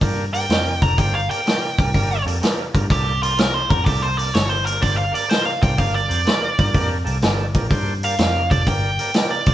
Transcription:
0.00 G2 A#3 D4 G4 A#4, kick, open hi-hat
0.33 A#3 D4 G4 A#4 G5, open hi-hat
0.50 F2 A#3 D4 G4 A#4, snare, open hi-hat
0.82 F1 A#3 D4 G4 A4 A#5, kick, open hi-hat
0.96 G1 A#3 D4 G4 C5 G5, kick, open hi-hat
1.15 F5
1.29 A#3 D4 G4 A#4 G5, muted picked electric bass stroke, open hi-hat
1.46 A#3 D4 G4 A#4, snare, open hi-hat
1.79 C2 A#3 D4 G4 A#4, kick, open hi-hat
1.94 G1 A#3 D4 G4 A#4, kick, open hi-hat
2.26 F2 A#3 D4 G4 A4, open hi-hat
2.41 A#3 D4 G4 A#4, muted picked electric bass stroke, snare, open hi-hat
2.74 G2 A#3 D4 G4 A#4, kick, open hi-hat
2.90 C2 A#3 D4 G4 A4, kick, open hi-hat
3.22 A#3 D4 F4 G4 A#4, open hi-hat
3.37 A#3 D4 G4 A#4, snare, open hi-hat
3.54 C5
3.68 F2 A#3 D4 G4 A#4, kick, open hi-hat
3.85 C2 A#3 D4 G4 A4, kick, open hi-hat
4.02 C5
4.17 A#3 D4 G4 A#4 D5, open hi-hat
4.33 G1 A#3 D4 G4 A4 C#5, snare, open hi-hat
4.49 C5
4.65 A#3 D4 G4 A#4 C5, open hi-hat
4.80 G1 A#3 D4 G4 C5 D5, kick, open hi-hat
4.97 F5
5.11 A#3 D4 G4 A#4 D5, muted picked electric bass stroke, open hi-hat
5.28 A#3 D4 G4 A#4 C5, snare, open hi-hat
5.45 F5
5.61 C2 A#3 D4 G4 C5 G5, kick, open hi-hat
5.76 G1 A#3 D4 G4 A#4 F5, kick, open hi-hat
5.95 D5
6.08 F2 A#3 D4 G4 C5, open hi-hat
6.25 A#3 D4 G4 A#4, muted picked electric bass stroke, snare, open hi-hat
6.58 G2 A#3 D4 G4 A#4, kick, open hi-hat
6.72 F2 A#3 D4 G4 A#4, kick, open hi-hat
7.04 C2 A#3 D4 G4 A4, open hi-hat
7.22 G1 A#3 D4 G4 A4, snare, open hi-hat
7.54 A#1 A#3 D4 G4 A#4, kick, open hi-hat
7.69 G2 A#3 D4 G4 C5, kick, open hi-hat
8.03 A#3 D4 G4 A#4 F5, open hi-hat
8.18 F2 A#3 D4 G4 A#4, snare, open hi-hat
8.50 F1 A#3 D4 G4 A4 D5, kick, open hi-hat
8.67 G1 A#3 D4 G4 A#4 G5, kick, open hi-hat
8.99 A#3 D4 G4 A#4, muted picked electric bass stroke, open hi-hat
9.14 A#3 D4 G4 A#4, snare, open hi-hat
9.31 D5
9.46 C2 A#3 D4 G4 C5, kick, open hi-hat

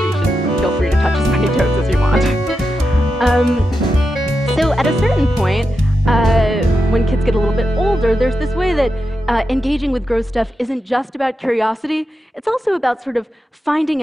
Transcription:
Already playing: G2 F#4 A4
0.12 D4 F#4, ride
0.23 F#2 D#3 G#3 C#4 F4 F#4, hi-hat pedal, ride
0.45 E3 A3 B3 D4 F#4
0.58 E2, ride
0.79 A3 C#4, kick
0.91 D2 E4 G4, ride
1.13 D4 F#4
1.25 C2 E3 A3 D4 F#4, hi-hat pedal, ride
1.46 B3 D4, ride
1.58 B1, ride
1.80 A3 C#4
1.92 G1 D4 F#4, ride
2.12 E3 A3 C#4 D4 F#4
2.26 A1, hi-hat pedal, ride
2.46 C#4 E4, muted upright bass stroke, ride
2.59 B1 C#4 F#4, snare, ride
2.79 B3 D4, kick, ride
2.92 D2
3.25 E2, hi-hat pedal, ride
3.47 ride
3.59 F#2
3.69 D2, snare
3.80 B1 G2 E3 A3 D4 F#4, snare
3.93 D2 D4, kick, crash
4.15 C#4
4.26 C#2, hi-hat pedal, ride
4.48 B3, ride
4.61 B1 A3, ride
4.84 E3 A3 B3 D4 F#4, ride
4.98 G1, ride
5.22 kick
5.36 F#1, hi-hat pedal, ride
5.63 ride
5.78 G1, ride
6.05 F2 E3 A3 D4 G4
6.11 F2
6.17 F3
6.24 F1 A3, kick, snare
6.30 E4
6.36 G4
6.50 F2
6.57 F3
6.62 F1 A3, kick, crash
6.69 E4
6.75 G4

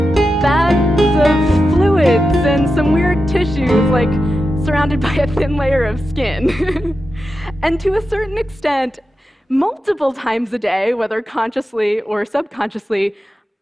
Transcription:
Already playing: F2 D#3 G#3 C4 A#4
0.14 C2 G#4
0.41 C2 C3
0.68 D#3 G#3 C4 F4
0.98 G#4
1.22 D#3 G#3 C4 D#4
1.49 F2 D#3 G#3 C4
1.76 F2
2.03 D#3 G#3 C4 F4
2.30 C2 F4
2.57 C2 C3
2.85 D#3 G#3 C4
3.61 F2
3.67 F1 D#3 C4
3.72 G#3
3.76 C4

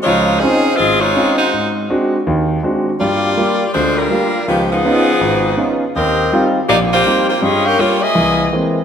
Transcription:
0.03 C#2 F3 G#3 D#4 F4 C#5
0.40 C4 C#4 D#4 F4 G#4 C5 F5
0.77 G#1 C4 F4 G#4 D#5
1.01 G#3 D#4 F4 C#5
1.16 C4 C#4 D#4 F4
1.38 G#3 D#4 F#4 C5
1.53 G#2
1.90 G#3 C4 D4 F#4
2.27 D#2 D#3
2.63 G#3 C4 D4 F#4
3.00 G2 G3 A#3 F4 G4 D5
3.37 G3 A#3 F4
3.74 D2 D3 G#3 D4 F4 C5
3.98 G3 D4 F4 A#4
4.10 G3 A#3 F4
4.48 C#2 D#3 F3 G#3 B3 G4
4.72 F3 B3 D#4 G#4
4.85 B3 C#4 D#4 F4
5.21 G#1
5.57 B3 C#4 D#4 F4
5.96 D#2 C4 G4 A#4 D#5
6.32 G3 C4 D#4 F4
6.69 A#1 A#2 A#3 D#4 G4 D5
6.93 A#3 F4 G4 C5
7.06 G3 C4 D#4 F4
7.29 A#3 F4 G4 C5
7.42 G2 G3 C#4 F4 G#4 D#5
7.66 C#4 G4 A#4 F5
7.79 G3 A#3 F4 G4 C#5
8.03 A#3 G#4 D#5 E5
8.15 C2 E3
8.52 E3 G#3 A#3 C4

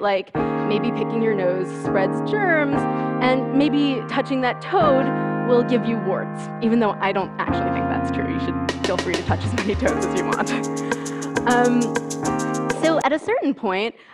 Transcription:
0.35 D#3 A#3 C#4
0.40 G#4
1.84 D#3 A#3 C#4 G#4
2.72 D#3 A#3 C4
2.77 G4
4.80 D#3 G#3 C4
4.85 F4
7.47 F2 C#3 A#3 C4
7.52 F4
8.69 snare
8.84 snare
8.99 snare
9.14 snare
9.28 mid tom
9.44 mid tom
9.58 snare
9.73 floor tom
9.85 D#3 A#3 C#4, shaker
9.90 G4
9.97 G#4
10.02 shaker
10.17 shaker
10.33 cross-stick, shaker
10.47 shaker
10.64 shaker
10.77 shaker
10.92 cross-stick, shaker
11.06 shaker
11.22 shaker
11.35 D#3 A#3 C#4 G#4, cross-stick, shaker
11.51 shaker
11.65 shaker
11.82 shaker
11.95 cross-stick, shaker
12.11 shaker
12.23 D#3 A#3 C4, shaker
12.28 G4
12.39 shaker
12.54 shaker
12.70 cross-stick, shaker
12.84 shaker

